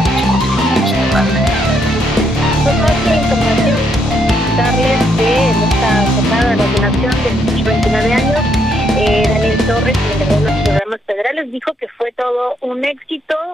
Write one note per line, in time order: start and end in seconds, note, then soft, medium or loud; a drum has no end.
0.00 0.07 A5 loud
0.05 0.21 C2 medium
0.05 0.22 C3 medium
0.05 0.22 G3 loud
0.05 0.23 C4 loud
0.05 0.15 G5 loud
0.05 kick loud
0.05 crash medium
0.15 0.23 G#5 medium
0.23 0.38 C2 loud
0.23 0.39 C3 medium
0.23 0.39 G3 loud
0.23 0.33 A5 loud
0.23 snare soft
0.23 crash medium
0.33 0.41 A#5 loud
0.40 0.57 C2 medium
0.40 0.57 C3 medium
0.40 0.57 G3 medium
0.40 0.47 C6 loud
0.40 crash medium
0.49 0.58 C6 loud
0.49 0.54 D6 loud
0.58 0.75 E2 medium
0.58 0.75 C3 loud
0.58 0.75 G3 medium
0.58 0.75 C4 loud
0.58 0.66 A#5 loud
0.58 snare soft
0.58 crash medium
0.67 0.76 A5 medium
0.76 0.92 G2 loud
0.76 0.92 C3 loud
0.76 0.92 G3 loud
0.76 0.83 G5 loud
0.76 snare loud
0.76 crash medium
0.84 0.92 F5 loud
0.92 1.10 C2 loud
0.92 1.10 C3 loud
0.92 1.11 G3 loud
0.92 1.11 C4 loud
0.92 1.02 E5 loud
0.92 crash medium
1.01 1.11 D5 loud
1.10 1.27 C2 loud
1.10 1.27 C3 medium
1.10 1.28 G3 medium
1.10 1.19 E5 medium
1.10 kick medium
1.10 crash medium
1.18 1.28 G4 medium
1.26 1.44 C#2 medium
1.26 1.45 C3 medium
1.26 1.45 G3 medium
1.26 1.36 C5 medium
1.26 crash medium
1.36 1.44 E5 medium
1.44 1.63 D1 medium
1.44 1.63 D2 loud
1.44 1.63 A2 loud
1.44 1.64 D3 medium
1.44 1.53 F5 loud
1.44 kick loud
1.44 crash loud
1.49 2.89 A3 medium
1.49 2.89 F4 loud
1.49 1.62 G5 loud
1.62 1.80 D1 loud
1.62 1.80 D2 loud
1.62 1.81 A2 loud
1.62 1.72 E5 loud
1.62 crash medium
1.69 1.75 D#5 loud
1.76 1.88 D5 medium
1.82 1.97 D1 medium
1.82 1.98 D2 medium
1.82 1.98 A2 medium
1.82 1.93 A4 loud
1.82 crash medium
2.00 2.16 D1 loud
2.00 2.16 D2 medium
2.00 2.17 A2 medium
2.00 2.17 D3 loud
2.00 crash medium
2.16 2.32 D1 loud
2.16 2.33 D2 medium
2.16 2.34 A2 loud
2.16 snare loud
2.16 crash loud
2.34 2.50 D1 loud
2.34 2.52 D2 medium
2.34 2.52 A2 medium
2.34 2.53 D3 loud
2.34 crash medium
2.43 2.51 A#5 loud
2.52 2.84 D1 medium
2.52 2.69 D2 medium
2.52 2.69 A2 medium
2.52 2.61 A5 medium
2.52 crash loud
2.61 2.70 G5 loud
2.68 2.87 D2 medium
2.68 2.87 A2 medium
2.68 2.78 F5 loud
2.68 crash medium
2.78 2.87 E5 loud
2.87 3.03 D1 loud
2.87 3.05 D2 loud
2.87 3.05 A2 loud
2.87 3.05 D3 loud
2.87 4.29 A3 loud
2.87 4.29 F4 loud
2.87 2.96 F5 loud
2.87 kick loud
2.87 crash medium
2.95 3.04 A4 medium
3.05 3.21 D1 loud
3.05 3.22 D2 loud
3.05 3.22 A2 loud
3.05 3.13 D5 loud
3.05 snare soft
3.05 crash medium
3.13 3.23 F5 medium
3.23 3.38 D1 medium
3.23 3.40 D2 medium
3.23 3.40 A2 medium
3.23 3.73 F5 medium
3.23 crash medium
3.40 3.56 F1 medium
3.40 3.58 D2 medium
3.40 3.58 A2 medium
3.40 3.58 D3 loud
3.40 snare soft
3.40 crash medium
3.58 3.74 A1 loud
3.58 3.75 D2 medium
3.58 3.75 A2 medium
3.58 snare loud
3.58 crash medium
3.76 3.92 D1 loud
3.76 3.93 D2 loud
3.76 3.93 A2 loud
3.76 3.94 D3 loud
3.76 crash medium
3.94 4.10 D1 medium
3.94 4.10 D2 medium
3.94 4.10 A2 medium
3.94 kick loud
3.94 crash medium
4.11 4.28 D1 medium
4.11 4.28 D2 medium
4.11 4.28 A2 medium
4.11 4.29 F5 loud
4.11 crash medium
4.29 4.45 A1 loud
4.29 4.46 A2 medium
4.29 4.46 E3 loud
4.29 4.46 A3 loud
4.29 5.71 C4 loud
4.29 5.71 E4 loud
4.29 4.63 A5 loud
4.29 kick loud
4.29 crash medium
4.33 5.72 A4 loud
4.47 4.62 A1 loud
4.47 4.63 A2 medium
4.47 4.63 E3 loud
4.47 crash medium
4.64 4.80 A1 medium
4.64 4.80 A2 medium
4.64 4.81 E3 loud
4.64 4.98 G5 medium
4.64 crash medium
4.82 4.98 A1 loud
4.82 4.99 A2 medium
4.82 4.99 E3 loud
4.82 4.99 A3 loud
4.82 crash medium
5.00 5.16 A1 loud
5.00 5.16 A2 medium
5.00 5.17 E3 loud
5.00 snare loud
5.00 crash loud
5.17 5.34 A1 loud
5.17 5.34 A2 loud
5.17 5.34 E3 loud
5.17 5.35 A3 loud
5.17 5.36 G5 loud
5.17 crash medium
5.35 5.67 A1 loud
5.35 5.51 A2 medium
5.35 5.52 E3 medium
5.35 5.70 A5 loud
5.35 crash medium
5.53 5.69 A2 medium
5.53 5.69 E3 medium
5.53 crash medium
5.71 5.86 C2 loud
5.71 5.87 C3 loud
5.71 5.88 G3 loud
5.71 5.88 C4 loud
5.71 7.12 E4 loud
5.71 7.12 G4 loud
5.71 7.13 C5 loud
5.71 6.04 G5 loud
5.71 kick loud
5.71 crash loud
5.88 6.05 C2 loud
5.88 6.04 C3 loud
5.88 6.05 G3 loud
5.88 snare soft
5.88 crash medium
6.06 6.22 C2 medium
6.06 6.22 C3 medium
6.06 6.22 G3 medium
6.06 crash loud
6.24 6.39 E2 medium
6.24 6.40 C3 medium
6.24 6.40 G3 loud
6.24 6.41 C4 medium
6.24 snare soft
6.24 crash medium
6.41 6.57 G2 loud
6.41 6.57 C3 medium
6.41 6.57 G3 loud
6.41 kick medium
6.58 6.74 C2 loud
6.58 6.74 C3 medium
6.58 6.75 G3 loud
6.58 6.76 C4 loud
6.58 snare medium
6.75 6.92 C2 medium
6.75 6.91 C3 medium
6.75 6.92 G3 medium
6.75 kick loud
6.79 6.94 C3 medium
6.79 6.94 G3 loud
6.93 7.10 C2 medium
6.93 7.09 C3 medium
6.93 7.09 G3 medium
6.93 floor tom loud
6.97 7.12 C3 medium
6.97 7.12 G3 medium
7.09 7.27 D1 medium
7.09 7.27 D2 medium
7.09 7.27 A2 medium
7.09 7.28 D3 loud
7.09 kick loud
7.09 crash medium
7.15 7.30 D3 medium
7.28 7.44 D1 medium
7.28 7.37 D2 medium
7.28 7.36 A2 medium
7.28 crash medium
7.38 7.46 D2 medium
7.38 7.46 A2 medium
7.47 7.62 D1 medium
7.47 7.63 D2 medium
7.47 7.63 A2 medium
7.47 snare loud
7.47 crash medium
7.51 7.65 A2 medium
7.65 7.80 D1 medium
7.65 7.73 D2 medium
7.65 7.73 A2 medium
7.65 8.20 F5 medium
7.65 crash medium
7.74 7.82 D2 medium
7.74 7.82 A2 medium
7.83 8.12 D1 medium
7.83 7.99 D2 medium
7.83 7.99 A2 medium
7.83 kick loud
7.83 crash medium
8.00 8.09 D2 medium
8.00 8.09 A2 medium
8.00 snare soft
8.00 crash medium
8.10 8.17 D2 medium
8.10 8.18 A2 medium
8.18 8.33 D1 medium
8.18 8.34 D2 medium
8.18 8.35 A2 medium
8.18 8.24 G5 loud
8.18 snare loud
8.18 crash medium
8.36 8.51 D1 medium
8.36 8.44 D2 medium
8.36 8.44 A2 medium
8.36 8.72 A5 loud
8.36 crash medium
8.45 8.52 D2 medium
8.45 8.52 A2 medium
8.53 8.68 D1 medium
8.53 8.69 D2 medium
8.53 8.70 A2 loud
8.53 kick loud
8.53 crash medium
8.71 8.86 D1 medium
8.71 8.79 D2 medium
8.71 8.78 A2 medium
8.71 9.05 G5 medium
8.71 crash medium
8.79 8.87 D2 medium
8.79 8.87 A2 medium
8.88 9.03 D1 medium
8.88 9.05 D2 medium
8.88 9.04 A2 medium
8.88 snare loud
8.88 crash medium
9.06 9.21 D1 medium
9.06 9.14 D2 medium
9.06 9.14 A2 medium
9.06 9.25 F5 medium
9.06 kick medium
9.06 crash medium
9.15 9.22 D2 medium
9.15 9.23 A2 medium
9.24 9.53 D1 loud
9.24 9.40 D2 medium
9.24 9.40 A2 medium
9.24 9.43 E5 medium
9.24 kick loud
9.24 crash medium
9.41 9.49 D2 medium
9.41 9.49 A2 medium
9.41 9.78 D5 medium
9.41 crash medium
9.50 9.57 D2 medium
9.50 9.58 A2 medium
9.59 9.74 D1 medium
9.59 9.75 D2 medium
9.59 9.75 A2 medium
9.59 snare loud
9.59 crash medium
9.76 9.92 D1 medium
9.76 9.85 D2 medium
9.76 9.84 A2 medium
9.76 crash medium
9.85 9.94 D2 medium
9.85 9.95 A2 medium
9.94 10.09 G1 medium
9.94 10.12 G2 medium
9.94 10.11 D3 medium
9.94 10.12 G3 loud
9.94 kick loud
9.94 crash medium
10.12 10.27 G1 medium
10.12 10.21 G2 medium
10.12 10.20 D3 medium
10.12 crash medium
10.21 10.28 G2 medium
10.21 10.29 D3 medium
10.30 10.44 G1 medium
10.30 10.46 G2 medium
10.30 10.47 D3 medium
10.30 snare loud
10.30 crash medium
10.47 10.62 G1 medium
10.47 10.56 G2 medium
10.47 10.56 D3 medium
10.47 10.79 F5 medium
10.47 crash medium
10.57 10.64 G2 medium
10.57 10.64 D3 medium
10.65 10.79 G1 loud
10.65 10.79 G2 medium
10.65 10.79 D3 medium
10.65 kick loud
10.65 crash medium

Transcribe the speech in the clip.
y continuar con los contagios. Más información comentarles que en esta jornada de vacunación de 18 a 29 años, eh, Daniel Torres, el encargado de los programas federales, dijo que fue todo un éxito